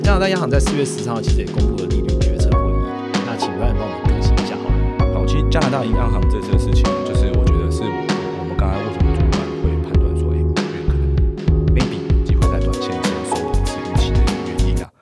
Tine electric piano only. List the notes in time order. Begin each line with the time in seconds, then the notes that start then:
Already playing: A#3 C#4 F4 F#4 G#4
0.00 D#3 A#3 C#4 F4
0.05 F#4 G#4
1.56 D#3 A#3 C#4 F4 F#4
1.61 G#4
1.91 C#4 A#4
2.07 D#4 C5
2.20 F4 C#5
2.39 F#4 D#5
2.50 G#2 B3 C#4 F#4
2.55 A#4
4.03 G#2 A#3 C#4 F#4
4.08 B3 A#4
4.98 G#2 B3 C#4 F#4
5.03 A#4
6.49 G#2 B3 C#4 F#4
6.54 B4
7.04 F#4 D#5
7.15 D#4 B4
7.36 C#4 A#4
7.42 D#3 C#4 F4 F#4
7.47 G#4
9.00 D#3 C#4 F4 F#4
9.05 G#4
9.90 D#3 C#4 F4 F#4
9.95 G#4
11.46 D#3 C#4 F4 F#4
11.51 G#4
12.40 G#2 B3 C#4 F#4
12.45 A#4
13.93 G#2 A#3 C#4 F#4
13.98 B3 A#4